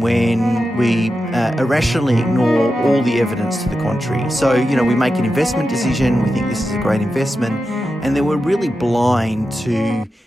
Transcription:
\new Staff \with { instrumentName = "Cello" } { \clef bass \time 3/4 \key ges \major \tempo 4 = 90 ges,16 ges16 ces'16 bes16 aes16 f16 ges16 f16 ees16 des16 bes,16 ces16 | bes,16 ges16 ees'16 des'16 ces'16 aes16 bes16 aes16 ges16 f16 ees16 des16 | \key fis \major b,16 dis16 cis'16 b16 ais16 gis16 fis16 eis16 b16 cis'16 ais16 dis16 | c,16 ees16 c'16 a16 gis16 ges16 eis16 cis16 a16 c'16 gis16 ees16 |
cis,16 fis16 b16 ais16 eis16 b,16 gis,16 eis,16 cis,16 eis16 cis'16 b16 | }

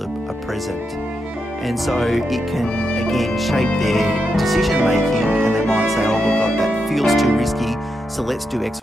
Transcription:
<<
  \new Staff \with { instrumentName = "Violin" } { \time 4/4 \key d \minor \tempo 4 = 137 a'2. g'4 | f'4 a'4 d''4 c''4~ | c''2 b'2 | a'4 cis''4 e''4 cis''8 r8 |
f'8 r2. r8 | }
  \new Staff \with { instrumentName = "Cello" } { \time 4/4 \key d \minor a8. c'16 d'8. e'16 f'8. e'16 d'8. c'16 | d'8. d'16 c'8. bes16 a2 | bes8. d'16 e'8. f'16 fis'8. e'16 d'8. e'16 | cis'8. d'16 e'8. d'16 cis'8. d'16 e'4 |
d'8 r2. r8 | }
  \new Staff \with { instrumentName = "Grand piano" } { \time 4/4 \key d \minor <d, d>4 <d' f' d''>4 <d, d>4 <d' f' d''>4 | <f,, f,>4 <d' f' d''>4 <f,, f,>4 <d' f' d''>4 | <g,, g,>4 <bes e' e''>4 <gis,, gis,>4 <b e' e''>4 | <a,, a,>4 <g e' e''>4 <a,, a,>4 <g e' e''>4 |
<d, d a f' d'' f''>8 r2. r8 | }
>>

